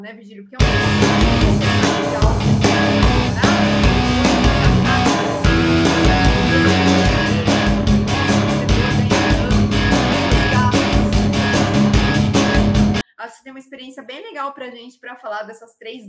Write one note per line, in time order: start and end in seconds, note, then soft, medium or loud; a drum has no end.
0.60 1.17 C#1 medium
0.60 1.21 C#2 loud
0.60 1.21 G#2 medium
0.60 1.22 C#3 loud
0.60 kick loud
0.60 open hi-hat medium
0.81 open hi-hat medium
1.01 snare loud
1.01 open hi-hat medium
1.21 1.40 D#1 medium
1.21 1.41 D#2 medium
1.21 1.42 A#2 medium
1.21 1.42 D#3 medium
1.21 kick loud
1.21 open hi-hat medium
1.41 1.60 C#1 medium
1.41 1.58 C#2 medium
1.41 1.58 G#2 medium
1.41 kick medium
1.41 open hi-hat medium
1.62 1.81 C#1 medium
1.62 1.82 C#2 medium
1.62 1.82 G#2 medium
1.62 1.82 C#3 medium
1.62 open hi-hat medium
1.82 snare loud
1.82 open hi-hat medium
2.02 open hi-hat medium
2.22 kick loud
2.22 open hi-hat medium
2.42 2.61 C#1 medium
2.42 2.59 C#2 medium
2.42 2.60 G#2 medium
2.42 open hi-hat medium
2.62 3.00 C#1 medium
2.62 3.03 C#2 medium
2.62 3.03 G#2 medium
2.62 3.03 C#3 medium
2.62 snare loud
2.62 open hi-hat medium
2.82 open hi-hat medium
3.02 3.21 B1 medium
3.02 3.23 B2 medium
3.02 3.23 F#3 loud
3.02 3.23 B3 loud
3.02 kick loud
3.02 open hi-hat medium
3.23 muted picked electric bass stroke soft
3.23 muted distorted electric guitar stroke medium
3.23 open hi-hat medium
3.42 3.82 C#1 medium
3.42 3.83 C#2 medium
3.42 3.84 G#2 medium
3.42 3.84 C#3 medium
3.42 snare loud
3.42 open hi-hat medium
3.63 open hi-hat medium
3.83 4.40 B1 medium
3.83 4.44 B2 medium
3.83 4.45 F#3 loud
3.83 4.45 B3 loud
3.83 kick medium
3.83 open hi-hat medium
4.04 open hi-hat medium
4.24 snare loud
4.24 open hi-hat medium
4.44 4.63 C#2 medium
4.44 4.64 C#3 medium
4.44 4.65 G#3 loud
4.44 4.65 C#4 loud
4.44 kick loud
4.44 open hi-hat medium
4.64 4.83 B1 medium
4.64 4.82 B2 medium
4.64 4.82 F#3 medium
4.64 kick medium
4.64 open hi-hat medium
4.84 5.03 B1 medium
4.84 5.04 B2 medium
4.84 5.04 F#3 medium
4.84 5.05 B3 loud
4.84 open hi-hat medium
5.05 snare loud
5.05 open hi-hat medium
5.24 open hi-hat medium
5.45 6.02 E2 medium
5.45 6.05 E3 medium
5.45 6.05 B3 loud
5.45 6.05 E4 loud
5.45 kick loud
5.45 open hi-hat medium
5.64 open hi-hat medium
5.84 snare loud
5.84 open hi-hat medium
6.05 6.24 F#2 medium
6.05 6.25 F#3 medium
6.05 6.25 C#4 loud
6.05 6.26 F#4 loud
6.05 kick loud
6.05 open hi-hat medium
6.25 6.44 B1 medium
6.25 6.46 B2 medium
6.25 6.46 F#3 loud
6.25 6.46 B3 loud
6.25 kick loud
6.25 open hi-hat medium
6.45 6.64 E2 medium
6.45 6.67 E3 medium
6.45 6.66 B3 loud
6.45 6.67 E4 medium
6.45 open hi-hat medium
6.64 7.03 F#2 medium
6.64 7.07 F#3 medium
6.64 7.07 C#4 medium
6.64 7.07 F#4 medium
6.64 snare medium
6.86 snare medium
6.96 snare medium
7.05 7.19 C#1 medium
7.05 7.25 C#2 medium
7.05 7.26 G#2 medium
7.05 7.26 C#3 medium
7.05 kick medium
7.05 crash medium
7.25 7.39 C#1 medium
7.25 7.45 C#2 medium
7.25 7.46 G#2 medium
7.25 closed hi-hat medium
7.45 7.59 C#1 medium
7.45 7.66 C#2 medium
7.45 7.66 G#2 medium
7.45 7.67 C#3 medium
7.45 snare loud
7.45 closed hi-hat medium
7.66 7.80 C#1 medium
7.66 7.86 C#2 medium
7.66 7.86 G#2 medium
7.66 kick medium
7.66 closed hi-hat medium
7.87 8.00 C#1 medium
7.87 8.06 C#2 medium
7.87 8.06 G#2 medium
7.87 kick medium
7.87 closed hi-hat medium
8.07 8.20 C#1 medium
8.07 8.27 C#2 medium
8.07 8.27 G#2 medium
8.07 8.28 C#3 medium
8.07 closed hi-hat medium
8.28 8.42 C#1 medium
8.28 8.47 C#2 medium
8.28 8.47 G#2 medium
8.28 snare medium
8.28 closed hi-hat medium
8.48 8.62 C#2 medium
8.48 8.67 C#2 medium
8.48 8.67 G#2 medium
8.48 closed hi-hat medium
8.69 8.82 C#1 medium
8.69 8.88 C#2 medium
8.69 8.89 G#2 medium
8.69 8.89 C#3 loud
8.69 kick medium
8.69 closed hi-hat medium
8.90 9.04 C#1 medium
8.90 9.08 C#2 medium
8.90 9.09 G#2 medium
8.90 closed hi-hat medium
9.10 9.24 C#1 medium
9.10 9.29 C#2 medium
9.10 9.29 G#2 loud
9.10 9.30 C#3 medium
9.10 snare loud
9.10 closed hi-hat medium
9.30 9.43 C#1 medium
9.30 9.49 C#2 medium
9.30 9.49 G#2 medium
9.30 kick medium
9.30 closed hi-hat medium
9.50 9.63 C#1 medium
9.50 9.68 C#2 medium
9.50 9.69 G#2 medium
9.50 kick medium
9.50 closed hi-hat medium
9.71 9.92 G#1 medium
9.71 9.90 C#2 medium
9.71 9.90 G#2 medium
9.71 9.91 C#3 medium
9.71 closed hi-hat medium
9.91 10.12 B1 medium
9.91 10.10 B2 medium
9.91 10.10 F#3 medium
9.91 10.11 B3 medium
9.91 snare medium
9.91 closed hi-hat medium
10.10 10.25 F#1 medium
10.10 10.30 F#2 medium
10.10 10.30 C#3 loud
10.10 10.31 F#3 medium
10.10 snare soft
10.10 closed hi-hat medium
10.31 10.44 C#1 medium
10.31 10.51 C#2 medium
10.31 10.51 G#2 medium
10.31 10.51 C#3 loud
10.31 kick loud
10.31 closed hi-hat medium
10.52 10.65 C#1 medium
10.52 10.70 C#2 medium
10.52 10.70 G#2 medium
10.52 closed hi-hat medium
10.73 10.85 C#1 medium
10.73 10.92 C#2 medium
10.73 10.92 G#2 medium
10.73 10.92 C#3 medium
10.73 snare loud
10.73 closed hi-hat medium
10.93 11.06 C#1 medium
10.93 11.11 C#2 medium
10.93 11.11 G#2 medium
10.93 kick medium
10.93 closed hi-hat medium
11.13 11.26 C#1 medium
11.13 11.32 C#2 medium
11.13 11.32 G#2 medium
11.13 kick medium
11.13 closed hi-hat medium
11.33 11.46 C#1 medium
11.33 11.52 C#2 medium
11.33 11.52 G#2 medium
11.33 11.52 C#3 medium
11.33 closed hi-hat medium
11.53 11.66 C#1 medium
11.53 11.72 C#2 medium
11.53 11.72 G#2 medium
11.53 snare loud
11.53 closed hi-hat medium
11.73 11.86 C#2 medium
11.73 11.92 C#2 medium
11.73 11.92 G#2 medium
11.73 snare soft
11.73 closed hi-hat medium
11.93 12.07 C#1 medium
11.93 12.13 C#2 medium
11.93 12.13 G#2 medium
11.93 12.13 C#3 medium
11.93 kick medium
11.93 closed hi-hat medium
12.14 12.28 C#1 medium
12.14 12.32 C#2 medium
12.14 12.33 G#2 medium
12.14 closed hi-hat medium
12.34 12.47 C#1 medium
12.34 12.52 C#2 medium
12.34 12.52 G#2 medium
12.34 12.54 C#3 medium
12.34 snare loud
12.34 closed hi-hat medium
12.53 12.68 C#1 medium
12.53 12.73 C#2 medium
12.53 12.72 G#2 medium
12.53 kick medium
12.53 closed hi-hat medium
12.75 12.88 C#1 medium
12.75 12.93 C#2 medium
12.75 12.93 G#2 medium
12.75 kick medium
12.75 closed hi-hat medium
12.95 13.01 D#1 medium
12.95 13.01 C#2 medium
12.95 13.01 G#2 medium
12.95 13.01 C#3 medium
12.95 closed hi-hat medium